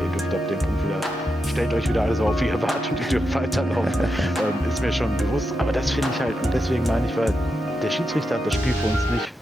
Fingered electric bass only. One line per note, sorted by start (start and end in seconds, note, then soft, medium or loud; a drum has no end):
0.00 0.31 F2 medium
0.61 0.80 D#2 loud
0.85 0.99 D#3 loud
1.26 1.41 D#2 medium
1.44 1.78 D2 loud
1.86 2.54 D#2 loud
2.93 muted fingered electric bass stroke soft
3.11 3.45 F2 medium
3.53 3.87 F#2 loud
4.18 4.33 F2 loud
4.60 4.74 D#2 medium
4.77 5.31 C2 medium
5.61 muted fingered electric bass stroke soft
5.85 5.99 C#2 medium
6.27 muted fingered electric bass stroke soft
6.44 6.98 F2 medium
7.27 7.47 D#2 loud
7.52 7.66 D#3 loud
8.52 9.06 F1 loud